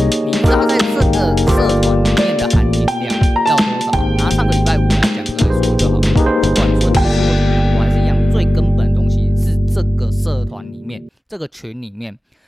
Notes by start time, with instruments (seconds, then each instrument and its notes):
Already playing: tine electric piano A#3 D#4 G4 G#4 C5 C#5 D#5
0.12 closed hi-hat
0.33 snare, closed hi-hat
0.44 tine electric piano A#3 D#4 G4 G#4, kick, closed hi-hat
0.48 tine electric piano A#4
0.69 closed hi-hat
0.79 tine electric piano F5, finger snap, snare, closed hi-hat
1.00 fingered electric bass G#1, tine electric piano G5, kick, closed hi-hat
1.13 fingered electric bass F#1, tine electric piano G#5, closed hi-hat
1.37 closed hi-hat
1.47 fingered electric bass G1, tine electric piano A#3 F4 G4 A4, kick, closed hi-hat
1.51 tine electric piano C5
1.58 tine electric piano D5
1.69 closed hi-hat
1.83 closed hi-hat
2.05 snare, closed hi-hat
2.17 grand piano D5, finger snap, snare, closed hi-hat
2.39 muted fingered electric bass stroke, closed hi-hat
2.50 fingered electric bass A1, kick, closed hi-hat
2.73 closed hi-hat
2.88 grand piano G5, closed hi-hat
3.10 snare, closed hi-hat
3.21 kick, closed hi-hat
3.36 grand piano A#5
3.46 grand piano A5, closed hi-hat
3.58 finger snap, snare, closed hi-hat
3.81 closed hi-hat
3.92 fingered electric bass G#1, tine electric piano A#3 D#4 G4 G#4, grand piano G5, kick, closed hi-hat
3.97 tine electric piano C5
4.19 closed hi-hat
4.31 fingered electric bass G#1, closed hi-hat
4.52 closed hi-hat
4.66 closed hi-hat
4.90 snare, closed hi-hat
5.03 finger snap, snare, closed hi-hat
5.26 muted fingered electric bass stroke, closed hi-hat
5.39 fingered electric bass A#1, tine electric piano A#3 D#4 G4 G#4, kick, closed hi-hat
5.44 tine electric piano B4
5.50 tine electric piano C5
5.63 closed hi-hat
5.79 fingered electric bass G1, closed hi-hat
6.03 snare, closed hi-hat
6.15 tine electric piano A#3 D#4 G4 G#4, kick, closed hi-hat
6.20 tine electric piano B4
6.26 tine electric piano C5
6.43 fingered electric bass G1, closed hi-hat
6.56 fingered electric bass G#1, snare, closed hi-hat
6.81 closed hi-hat
6.87 tine electric piano A#3
6.91 tine electric piano F4, kick, crash
6.96 fingered electric bass G1, tine electric piano G4, grand piano G5
7.00 tine electric piano A4
7.05 tine electric piano D5